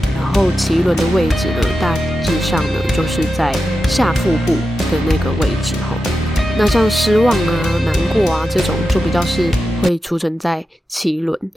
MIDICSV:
0, 0, Header, 1, 7, 480
1, 0, Start_track
1, 0, Key_signature, -3, "minor"
1, 0, Tempo, 632911
1, 272, Time_signature, 4, 2, 24, 8
1, 7498, End_track
2, 0, Start_track
2, 0, Title_t, "Electric slide guitar"
2, 0, Program_c, 0, 29
2, 1002, Note_on_c, 0, 75, 86
2, 1232, Note_off_c, 0, 75, 0
2, 1252, Note_on_c, 0, 75, 80
2, 1710, Note_off_c, 0, 75, 0
2, 1735, Note_on_c, 0, 72, 90
2, 1959, Note_off_c, 0, 72, 0
2, 1978, Note_on_c, 0, 72, 90
2, 3378, Note_off_c, 0, 72, 0
2, 4846, Note_on_c, 0, 75, 99
2, 5074, Note_off_c, 0, 75, 0
2, 5090, Note_on_c, 0, 75, 87
2, 5548, Note_off_c, 0, 75, 0
2, 5559, Note_on_c, 0, 72, 82
2, 5789, Note_off_c, 0, 72, 0
2, 5803, Note_on_c, 0, 72, 99
2, 7206, Note_off_c, 0, 72, 0
2, 7498, End_track
3, 0, Start_track
3, 0, Title_t, "Tonewheel organ"
3, 0, Program_c, 1, 16
3, 33, Note_on_c, 1, 60, 73
3, 33, Note_on_c, 1, 63, 71
3, 37, Note_on_c, 1, 72, 83
3, 38, Note_on_c, 1, 67, 70
3, 216, Note_off_c, 1, 60, 0
3, 216, Note_off_c, 1, 63, 0
3, 218, Note_off_c, 1, 67, 0
3, 218, Note_off_c, 1, 72, 0
3, 265, Note_on_c, 1, 60, 80
3, 266, Note_on_c, 1, 63, 74
3, 267, Note_on_c, 1, 67, 76
3, 271, Note_on_c, 1, 72, 93
3, 452, Note_off_c, 1, 60, 0
3, 453, Note_off_c, 1, 63, 0
3, 453, Note_off_c, 1, 67, 0
3, 455, Note_off_c, 1, 72, 0
3, 496, Note_on_c, 1, 60, 82
3, 502, Note_on_c, 1, 63, 77
3, 505, Note_on_c, 1, 70, 98
3, 507, Note_on_c, 1, 67, 80
3, 1227, Note_off_c, 1, 60, 0
3, 1230, Note_off_c, 1, 63, 0
3, 1231, Note_off_c, 1, 70, 0
3, 1232, Note_off_c, 1, 67, 0
3, 1240, Note_on_c, 1, 58, 72
3, 1245, Note_on_c, 1, 70, 64
3, 1247, Note_on_c, 1, 63, 67
3, 1247, Note_on_c, 1, 75, 82
3, 1622, Note_off_c, 1, 58, 0
3, 1625, Note_off_c, 1, 70, 0
3, 1626, Note_off_c, 1, 63, 0
3, 1626, Note_off_c, 1, 75, 0
3, 1701, Note_on_c, 1, 67, 69
3, 1703, Note_on_c, 1, 63, 68
3, 1705, Note_on_c, 1, 60, 69
3, 1710, Note_on_c, 1, 72, 83
3, 1901, Note_off_c, 1, 67, 0
3, 1902, Note_off_c, 1, 63, 0
3, 1903, Note_off_c, 1, 60, 0
3, 1905, Note_off_c, 1, 72, 0
3, 1929, Note_on_c, 1, 60, 61
3, 1931, Note_on_c, 1, 63, 57
3, 1938, Note_on_c, 1, 72, 69
3, 1942, Note_on_c, 1, 67, 55
3, 2126, Note_off_c, 1, 60, 0
3, 2127, Note_off_c, 1, 63, 0
3, 2131, Note_off_c, 1, 72, 0
3, 2133, Note_off_c, 1, 67, 0
3, 2180, Note_on_c, 1, 60, 65
3, 2180, Note_on_c, 1, 67, 57
3, 2190, Note_on_c, 1, 63, 62
3, 2190, Note_on_c, 1, 70, 70
3, 2371, Note_off_c, 1, 60, 0
3, 2372, Note_off_c, 1, 67, 0
3, 2377, Note_off_c, 1, 63, 0
3, 2377, Note_off_c, 1, 70, 0
3, 2430, Note_on_c, 1, 60, 73
3, 2436, Note_on_c, 1, 63, 63
3, 2441, Note_on_c, 1, 79, 68
3, 2444, Note_on_c, 1, 72, 76
3, 3138, Note_on_c, 1, 58, 84
3, 3143, Note_on_c, 1, 65, 74
3, 3151, Note_on_c, 1, 70, 76
3, 3154, Note_off_c, 1, 60, 0
3, 3155, Note_on_c, 1, 77, 100
3, 3157, Note_off_c, 1, 63, 0
3, 3159, Note_off_c, 1, 79, 0
3, 3161, Note_off_c, 1, 72, 0
3, 3531, Note_off_c, 1, 58, 0
3, 3534, Note_off_c, 1, 65, 0
3, 3538, Note_off_c, 1, 70, 0
3, 3540, Note_off_c, 1, 77, 0
3, 3639, Note_on_c, 1, 63, 86
3, 3645, Note_on_c, 1, 72, 82
3, 3645, Note_on_c, 1, 75, 95
3, 3646, Note_on_c, 1, 67, 78
3, 3830, Note_off_c, 1, 63, 0
3, 3833, Note_off_c, 1, 67, 0
3, 3833, Note_off_c, 1, 72, 0
3, 3833, Note_off_c, 1, 75, 0
3, 3853, Note_on_c, 1, 67, 71
3, 3861, Note_on_c, 1, 63, 71
3, 3864, Note_on_c, 1, 75, 83
3, 3865, Note_on_c, 1, 72, 69
3, 4048, Note_off_c, 1, 67, 0
3, 4052, Note_off_c, 1, 63, 0
3, 4053, Note_off_c, 1, 75, 0
3, 4054, Note_off_c, 1, 72, 0
3, 4093, Note_on_c, 1, 63, 86
3, 4096, Note_on_c, 1, 67, 72
3, 4096, Note_on_c, 1, 75, 95
3, 4101, Note_on_c, 1, 72, 74
3, 4288, Note_off_c, 1, 63, 0
3, 4289, Note_off_c, 1, 67, 0
3, 4289, Note_off_c, 1, 75, 0
3, 4292, Note_off_c, 1, 72, 0
3, 4338, Note_on_c, 1, 67, 68
3, 4341, Note_on_c, 1, 63, 85
3, 4343, Note_on_c, 1, 72, 77
3, 4350, Note_on_c, 1, 75, 88
3, 5027, Note_off_c, 1, 63, 0
3, 5032, Note_off_c, 1, 75, 0
3, 5034, Note_on_c, 1, 70, 61
3, 5036, Note_on_c, 1, 63, 65
3, 5039, Note_on_c, 1, 58, 74
3, 5041, Note_on_c, 1, 75, 83
3, 5066, Note_off_c, 1, 67, 0
3, 5069, Note_off_c, 1, 72, 0
3, 5438, Note_off_c, 1, 70, 0
3, 5439, Note_off_c, 1, 63, 0
3, 5441, Note_off_c, 1, 58, 0
3, 5442, Note_off_c, 1, 75, 0
3, 5513, Note_on_c, 1, 60, 76
3, 5525, Note_on_c, 1, 63, 65
3, 5526, Note_on_c, 1, 67, 68
3, 5528, Note_on_c, 1, 72, 81
3, 5725, Note_off_c, 1, 60, 0
3, 5732, Note_off_c, 1, 63, 0
3, 5732, Note_off_c, 1, 67, 0
3, 5733, Note_off_c, 1, 72, 0
3, 5792, Note_on_c, 1, 60, 64
3, 5797, Note_on_c, 1, 63, 52
3, 5802, Note_on_c, 1, 72, 70
3, 5804, Note_on_c, 1, 67, 55
3, 5976, Note_off_c, 1, 60, 0
3, 5978, Note_off_c, 1, 63, 0
3, 5981, Note_off_c, 1, 72, 0
3, 5982, Note_off_c, 1, 67, 0
3, 6032, Note_on_c, 1, 63, 59
3, 6038, Note_on_c, 1, 67, 62
3, 6040, Note_on_c, 1, 60, 65
3, 6050, Note_on_c, 1, 72, 69
3, 6216, Note_off_c, 1, 63, 0
3, 6219, Note_off_c, 1, 67, 0
3, 6220, Note_off_c, 1, 60, 0
3, 6225, Note_off_c, 1, 72, 0
3, 6286, Note_on_c, 1, 60, 70
3, 6288, Note_on_c, 1, 63, 62
3, 6291, Note_on_c, 1, 79, 65
3, 6295, Note_on_c, 1, 72, 77
3, 7010, Note_off_c, 1, 60, 0
3, 7011, Note_off_c, 1, 63, 0
3, 7013, Note_off_c, 1, 79, 0
3, 7015, Note_off_c, 1, 72, 0
3, 7498, End_track
4, 0, Start_track
4, 0, Title_t, "Lead electric guitar"
4, 0, Program_c, 2, 29
4, 1002, Note_on_c, 2, 55, 78
4, 1222, Note_off_c, 2, 55, 0
4, 1242, Note_on_c, 2, 58, 74
4, 1689, Note_off_c, 2, 58, 0
4, 1718, Note_on_c, 2, 51, 75
4, 1941, Note_off_c, 2, 51, 0
4, 1963, Note_on_c, 2, 51, 74
4, 3370, Note_off_c, 2, 51, 0
4, 4840, Note_on_c, 2, 55, 84
4, 5061, Note_off_c, 2, 55, 0
4, 5081, Note_on_c, 2, 58, 77
4, 5527, Note_off_c, 2, 58, 0
4, 5571, Note_on_c, 2, 51, 74
4, 5786, Note_off_c, 2, 51, 0
4, 5806, Note_on_c, 2, 51, 77
4, 7207, Note_off_c, 2, 51, 0
4, 7498, End_track
5, 0, Start_track
5, 0, Title_t, "Distorted electric guitar"
5, 0, Program_c, 3, 30
5, 30, Note_on_c, 3, 36, 83
5, 35, Note_on_c, 3, 43, 92
5, 46, Note_on_c, 3, 48, 88
5, 259, Note_off_c, 3, 36, 0
5, 267, Note_off_c, 3, 43, 0
5, 268, Note_on_c, 3, 36, 100
5, 272, Note_off_c, 3, 48, 0
5, 275, Note_on_c, 3, 43, 96
5, 284, Note_on_c, 3, 48, 90
5, 745, Note_off_c, 3, 36, 0
5, 748, Note_off_c, 3, 43, 0
5, 749, Note_on_c, 3, 39, 94
5, 752, Note_off_c, 3, 48, 0
5, 755, Note_on_c, 3, 46, 104
5, 761, Note_on_c, 3, 51, 108
5, 985, Note_off_c, 3, 39, 0
5, 988, Note_off_c, 3, 46, 0
5, 991, Note_off_c, 3, 51, 0
5, 994, Note_on_c, 3, 36, 97
5, 1001, Note_on_c, 3, 43, 86
5, 1005, Note_on_c, 3, 48, 99
5, 1228, Note_off_c, 3, 36, 0
5, 1231, Note_off_c, 3, 43, 0
5, 1233, Note_off_c, 3, 48, 0
5, 1236, Note_on_c, 3, 39, 89
5, 1238, Note_on_c, 3, 46, 92
5, 1245, Note_on_c, 3, 51, 98
5, 1709, Note_off_c, 3, 39, 0
5, 1710, Note_off_c, 3, 46, 0
5, 1714, Note_off_c, 3, 51, 0
5, 1725, Note_on_c, 3, 43, 84
5, 1731, Note_on_c, 3, 50, 90
5, 1732, Note_on_c, 3, 55, 95
5, 1954, Note_off_c, 3, 43, 0
5, 1957, Note_off_c, 3, 50, 0
5, 1957, Note_off_c, 3, 55, 0
5, 1961, Note_on_c, 3, 36, 67
5, 1964, Note_on_c, 3, 43, 70
5, 2151, Note_off_c, 3, 36, 0
5, 2152, Note_off_c, 3, 43, 0
5, 2200, Note_on_c, 3, 36, 85
5, 2208, Note_on_c, 3, 43, 93
5, 2210, Note_on_c, 3, 48, 88
5, 2431, Note_off_c, 3, 36, 0
5, 2435, Note_off_c, 3, 43, 0
5, 2436, Note_off_c, 3, 48, 0
5, 2448, Note_on_c, 3, 36, 56
5, 2454, Note_on_c, 3, 43, 61
5, 2634, Note_off_c, 3, 36, 0
5, 2638, Note_off_c, 3, 43, 0
5, 2682, Note_on_c, 3, 42, 91
5, 2690, Note_on_c, 3, 49, 97
5, 2691, Note_on_c, 3, 54, 111
5, 2913, Note_off_c, 3, 42, 0
5, 2916, Note_off_c, 3, 49, 0
5, 2917, Note_off_c, 3, 54, 0
5, 2920, Note_on_c, 3, 36, 97
5, 2925, Note_on_c, 3, 43, 93
5, 2932, Note_on_c, 3, 48, 94
5, 3152, Note_off_c, 3, 36, 0
5, 3154, Note_off_c, 3, 43, 0
5, 3157, Note_off_c, 3, 48, 0
5, 3163, Note_on_c, 3, 46, 78
5, 3167, Note_on_c, 3, 53, 88
5, 3169, Note_on_c, 3, 58, 87
5, 3633, Note_off_c, 3, 46, 0
5, 3635, Note_off_c, 3, 53, 0
5, 3636, Note_off_c, 3, 58, 0
5, 3640, Note_on_c, 3, 36, 90
5, 3642, Note_on_c, 3, 43, 86
5, 3649, Note_on_c, 3, 48, 83
5, 3869, Note_off_c, 3, 36, 0
5, 3870, Note_off_c, 3, 48, 0
5, 3872, Note_off_c, 3, 43, 0
5, 3872, Note_on_c, 3, 41, 79
5, 3879, Note_on_c, 3, 48, 90
5, 3885, Note_on_c, 3, 53, 90
5, 4107, Note_off_c, 3, 41, 0
5, 4111, Note_off_c, 3, 48, 0
5, 4113, Note_off_c, 3, 53, 0
5, 4122, Note_on_c, 3, 36, 86
5, 4124, Note_on_c, 3, 43, 91
5, 4129, Note_on_c, 3, 48, 101
5, 4590, Note_off_c, 3, 36, 0
5, 4593, Note_off_c, 3, 43, 0
5, 4593, Note_on_c, 3, 39, 94
5, 4595, Note_off_c, 3, 48, 0
5, 4602, Note_on_c, 3, 46, 97
5, 4603, Note_on_c, 3, 51, 99
5, 4827, Note_off_c, 3, 39, 0
5, 4832, Note_off_c, 3, 46, 0
5, 4832, Note_off_c, 3, 51, 0
5, 4833, Note_on_c, 3, 36, 83
5, 4838, Note_on_c, 3, 43, 92
5, 4844, Note_on_c, 3, 48, 104
5, 5067, Note_off_c, 3, 36, 0
5, 5070, Note_off_c, 3, 43, 0
5, 5073, Note_off_c, 3, 48, 0
5, 5077, Note_on_c, 3, 39, 78
5, 5086, Note_on_c, 3, 46, 98
5, 5089, Note_on_c, 3, 51, 90
5, 5548, Note_off_c, 3, 39, 0
5, 5553, Note_off_c, 3, 46, 0
5, 5554, Note_off_c, 3, 51, 0
5, 5564, Note_on_c, 3, 43, 78
5, 5565, Note_on_c, 3, 50, 92
5, 5573, Note_on_c, 3, 55, 80
5, 5792, Note_off_c, 3, 43, 0
5, 5792, Note_off_c, 3, 50, 0
5, 5796, Note_off_c, 3, 55, 0
5, 5798, Note_on_c, 3, 36, 64
5, 5801, Note_on_c, 3, 43, 69
5, 5988, Note_off_c, 3, 36, 0
5, 5989, Note_off_c, 3, 43, 0
5, 6039, Note_on_c, 3, 36, 88
5, 6043, Note_on_c, 3, 43, 91
5, 6047, Note_on_c, 3, 48, 87
5, 6264, Note_off_c, 3, 36, 0
5, 6271, Note_off_c, 3, 43, 0
5, 6273, Note_off_c, 3, 48, 0
5, 6273, Note_on_c, 3, 36, 50
5, 6281, Note_on_c, 3, 43, 65
5, 6465, Note_off_c, 3, 36, 0
5, 6469, Note_off_c, 3, 43, 0
5, 6517, Note_on_c, 3, 42, 81
5, 6523, Note_on_c, 3, 49, 98
5, 6529, Note_on_c, 3, 54, 97
5, 6747, Note_off_c, 3, 42, 0
5, 6750, Note_off_c, 3, 49, 0
5, 6750, Note_on_c, 3, 36, 93
5, 6753, Note_off_c, 3, 54, 0
5, 6753, Note_on_c, 3, 43, 99
5, 6760, Note_on_c, 3, 48, 96
5, 7222, Note_off_c, 3, 36, 0
5, 7225, Note_off_c, 3, 43, 0
5, 7225, Note_on_c, 3, 46, 84
5, 7228, Note_off_c, 3, 48, 0
5, 7234, Note_on_c, 3, 53, 83
5, 7238, Note_on_c, 3, 58, 78
5, 7461, Note_off_c, 3, 46, 0
5, 7465, Note_off_c, 3, 53, 0
5, 7467, Note_off_c, 3, 58, 0
5, 7498, End_track
6, 0, Start_track
6, 0, Title_t, "Fingered electric bass"
6, 0, Program_c, 4, 33
6, 25, Note_on_c, 4, 24, 89
6, 252, Note_off_c, 4, 24, 0
6, 270, Note_on_c, 4, 24, 87
6, 723, Note_off_c, 4, 24, 0
6, 743, Note_on_c, 4, 27, 83
6, 972, Note_off_c, 4, 27, 0
6, 991, Note_on_c, 4, 24, 83
6, 1216, Note_off_c, 4, 24, 0
6, 1232, Note_on_c, 4, 27, 90
6, 1684, Note_off_c, 4, 27, 0
6, 1702, Note_on_c, 4, 31, 80
6, 1932, Note_off_c, 4, 31, 0
6, 1949, Note_on_c, 4, 24, 84
6, 2176, Note_off_c, 4, 24, 0
6, 2193, Note_on_c, 4, 24, 92
6, 2418, Note_off_c, 4, 24, 0
6, 2432, Note_on_c, 4, 24, 70
6, 2658, Note_off_c, 4, 24, 0
6, 2671, Note_on_c, 4, 30, 83
6, 2897, Note_off_c, 4, 30, 0
6, 2916, Note_on_c, 4, 24, 79
6, 3140, Note_off_c, 4, 24, 0
6, 3153, Note_on_c, 4, 34, 80
6, 3605, Note_off_c, 4, 34, 0
6, 3636, Note_on_c, 4, 24, 77
6, 3860, Note_off_c, 4, 24, 0
6, 3873, Note_on_c, 4, 29, 89
6, 4098, Note_off_c, 4, 29, 0
6, 4108, Note_on_c, 4, 24, 93
6, 4562, Note_off_c, 4, 24, 0
6, 4605, Note_on_c, 4, 27, 81
6, 4824, Note_off_c, 4, 27, 0
6, 4834, Note_on_c, 4, 24, 83
6, 5058, Note_off_c, 4, 24, 0
6, 5071, Note_on_c, 4, 27, 83
6, 5522, Note_off_c, 4, 27, 0
6, 5556, Note_on_c, 4, 31, 92
6, 5778, Note_off_c, 4, 31, 0
6, 5796, Note_on_c, 4, 24, 80
6, 6018, Note_off_c, 4, 24, 0
6, 6029, Note_on_c, 4, 24, 88
6, 6254, Note_off_c, 4, 24, 0
6, 6272, Note_on_c, 4, 24, 67
6, 6495, Note_off_c, 4, 24, 0
6, 6512, Note_on_c, 4, 30, 77
6, 6735, Note_off_c, 4, 30, 0
6, 6750, Note_on_c, 4, 24, 79
6, 7200, Note_off_c, 4, 24, 0
6, 7228, Note_on_c, 4, 34, 89
6, 7452, Note_off_c, 4, 34, 0
6, 7472, Note_on_c, 4, 24, 77
6, 7498, Note_off_c, 4, 24, 0
6, 7498, End_track
7, 0, Start_track
7, 0, Title_t, "Drums"
7, 26, Note_on_c, 9, 36, 98
7, 27, Note_on_c, 9, 51, 64
7, 102, Note_off_c, 9, 36, 0
7, 103, Note_off_c, 9, 51, 0
7, 260, Note_on_c, 9, 51, 85
7, 265, Note_on_c, 9, 36, 90
7, 336, Note_off_c, 9, 51, 0
7, 340, Note_off_c, 9, 36, 0
7, 503, Note_on_c, 9, 51, 59
7, 579, Note_off_c, 9, 51, 0
7, 739, Note_on_c, 9, 51, 80
7, 749, Note_on_c, 9, 38, 104
7, 815, Note_off_c, 9, 51, 0
7, 825, Note_off_c, 9, 38, 0
7, 989, Note_on_c, 9, 36, 92
7, 991, Note_on_c, 9, 51, 66
7, 1065, Note_off_c, 9, 36, 0
7, 1067, Note_off_c, 9, 51, 0
7, 1232, Note_on_c, 9, 36, 105
7, 1234, Note_on_c, 9, 51, 91
7, 1308, Note_off_c, 9, 36, 0
7, 1310, Note_off_c, 9, 51, 0
7, 1482, Note_on_c, 9, 51, 69
7, 1558, Note_off_c, 9, 51, 0
7, 1719, Note_on_c, 9, 51, 82
7, 1729, Note_on_c, 9, 38, 97
7, 1795, Note_off_c, 9, 51, 0
7, 1804, Note_off_c, 9, 38, 0
7, 1951, Note_on_c, 9, 51, 64
7, 2027, Note_off_c, 9, 51, 0
7, 2192, Note_on_c, 9, 51, 82
7, 2195, Note_on_c, 9, 36, 103
7, 2268, Note_off_c, 9, 51, 0
7, 2270, Note_off_c, 9, 36, 0
7, 2444, Note_on_c, 9, 51, 62
7, 2519, Note_off_c, 9, 51, 0
7, 2681, Note_on_c, 9, 51, 86
7, 2691, Note_on_c, 9, 38, 106
7, 2757, Note_off_c, 9, 51, 0
7, 2767, Note_off_c, 9, 38, 0
7, 2913, Note_on_c, 9, 51, 69
7, 2915, Note_on_c, 9, 36, 107
7, 2989, Note_off_c, 9, 51, 0
7, 2991, Note_off_c, 9, 36, 0
7, 3154, Note_on_c, 9, 51, 87
7, 3155, Note_on_c, 9, 36, 96
7, 3230, Note_off_c, 9, 51, 0
7, 3231, Note_off_c, 9, 36, 0
7, 3392, Note_on_c, 9, 51, 67
7, 3468, Note_off_c, 9, 51, 0
7, 3632, Note_on_c, 9, 51, 75
7, 3642, Note_on_c, 9, 38, 99
7, 3708, Note_off_c, 9, 51, 0
7, 3717, Note_off_c, 9, 38, 0
7, 3870, Note_on_c, 9, 51, 60
7, 3873, Note_on_c, 9, 36, 97
7, 3946, Note_off_c, 9, 51, 0
7, 3948, Note_off_c, 9, 36, 0
7, 4108, Note_on_c, 9, 51, 76
7, 4113, Note_on_c, 9, 36, 96
7, 4184, Note_off_c, 9, 51, 0
7, 4189, Note_off_c, 9, 36, 0
7, 4353, Note_on_c, 9, 51, 60
7, 4429, Note_off_c, 9, 51, 0
7, 4585, Note_on_c, 9, 51, 86
7, 4595, Note_on_c, 9, 38, 103
7, 4661, Note_off_c, 9, 51, 0
7, 4671, Note_off_c, 9, 38, 0
7, 4821, Note_on_c, 9, 51, 68
7, 4830, Note_on_c, 9, 36, 96
7, 4897, Note_off_c, 9, 51, 0
7, 4906, Note_off_c, 9, 36, 0
7, 5055, Note_on_c, 9, 51, 89
7, 5068, Note_on_c, 9, 36, 90
7, 5131, Note_off_c, 9, 51, 0
7, 5144, Note_off_c, 9, 36, 0
7, 5301, Note_on_c, 9, 51, 62
7, 5377, Note_off_c, 9, 51, 0
7, 5544, Note_on_c, 9, 51, 77
7, 5554, Note_on_c, 9, 38, 99
7, 5620, Note_off_c, 9, 51, 0
7, 5630, Note_off_c, 9, 38, 0
7, 5793, Note_on_c, 9, 51, 70
7, 5869, Note_off_c, 9, 51, 0
7, 6021, Note_on_c, 9, 51, 87
7, 6029, Note_on_c, 9, 36, 93
7, 6097, Note_off_c, 9, 51, 0
7, 6105, Note_off_c, 9, 36, 0
7, 6269, Note_on_c, 9, 51, 66
7, 6345, Note_off_c, 9, 51, 0
7, 6509, Note_on_c, 9, 51, 86
7, 6519, Note_on_c, 9, 38, 108
7, 6585, Note_off_c, 9, 51, 0
7, 6595, Note_off_c, 9, 38, 0
7, 6748, Note_on_c, 9, 36, 104
7, 6751, Note_on_c, 9, 51, 70
7, 6824, Note_off_c, 9, 36, 0
7, 6827, Note_off_c, 9, 51, 0
7, 6991, Note_on_c, 9, 51, 89
7, 7067, Note_off_c, 9, 51, 0
7, 7228, Note_on_c, 9, 36, 98
7, 7235, Note_on_c, 9, 51, 69
7, 7303, Note_off_c, 9, 36, 0
7, 7310, Note_off_c, 9, 51, 0
7, 7460, Note_on_c, 9, 51, 74
7, 7469, Note_on_c, 9, 38, 112
7, 7498, Note_off_c, 9, 38, 0
7, 7498, Note_off_c, 9, 51, 0
7, 7498, End_track
0, 0, End_of_file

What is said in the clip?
然后，脐轮的位置呢，大致上呢就是在下腹部的那个位置哈。那像失望啊、难过啊这种，就比较是会储存在脐轮。